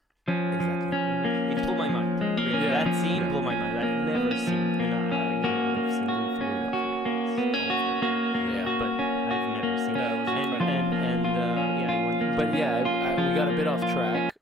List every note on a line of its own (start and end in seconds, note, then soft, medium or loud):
0.28 0.59 F3 medium
0.28 0.92 C#4 soft
0.60 1.88 F3 soft
0.92 1.56 C#4 medium
1.24 2.21 A#3 soft
1.57 2.53 C#4 medium
1.89 2.84 F3 soft
2.21 2.37 G#3 soft
2.37 3.81 A#3 soft
2.53 2.86 C#4 medium
2.86 3.17 F3 medium
2.86 3.50 C#4 medium
3.18 4.46 F3 soft
3.50 4.14 C#4 soft
3.83 4.79 A#3 soft
4.15 4.31 B3 medium
4.31 5.10 C#4 soft
4.47 5.50 F3 soft
4.80 5.43 A#3 soft
5.12 6.40 C#4 medium
5.44 5.76 A#3 medium
5.44 6.08 F#4 medium
5.76 7.05 A#3 soft
6.08 6.73 F#4 soft
6.41 7.37 C#4 soft
6.73 7.70 F#4 soft
7.05 8.02 A#3 soft
7.38 7.54 B3 soft
7.54 8.98 C#4 soft
7.70 8.02 F#4 medium
8.02 8.34 A#3 medium
8.02 8.66 F#4 medium
8.34 9.62 A#3 soft
8.66 9.30 F#4 medium
8.99 9.95 C#4 soft
9.31 10.27 F#4 soft
9.63 10.92 A#3 soft
9.95 11.56 C#4 soft
10.27 10.60 F#4 medium
10.60 13.16 F3 medium
10.60 11.23 F4 soft
10.92 12.20 A#3 soft
11.24 11.87 F4 soft
11.57 12.53 C#4 soft
11.89 12.84 F4 soft
12.21 13.49 A#3 soft
12.53 14.14 C#4 soft
12.85 13.17 F4 medium
13.17 14.30 F3 medium
13.17 13.81 F4 medium
13.50 14.30 A#3 soft
13.82 14.30 F4 soft
14.15 14.30 C#4 soft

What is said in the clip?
Exactly. hmm It blew my mind. Really, Yeah. that scene Yeah. blew my mind. I've never seen, and I, I, you know, and I've seen Louis Theroux documentaries, all of them. Yeah. But I've never seen. No, it was incredible. and and uh, yeah, you went. But yeah, I, I, we got a bit off track.